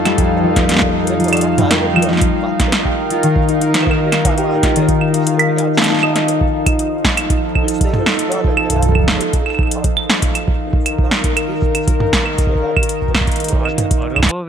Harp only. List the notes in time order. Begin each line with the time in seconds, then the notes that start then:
Already playing: F2 F3 A3 D#4
0.05 G3
0.18 F2
0.44 F3
0.56 F3
1.20 F3
1.33 A3
1.58 G3
1.71 F2
1.96 F3
2.09 F3
2.72 D#4
2.85 G4
3.10 F4
3.23 D#3
3.49 D#4
3.61 D#4
4.25 D#4
4.38 G4
4.63 F4
4.76 D#3
5.01 D#4
5.14 D#4
5.77 A4
5.90 D#4
6.03 D#5
6.16 D#5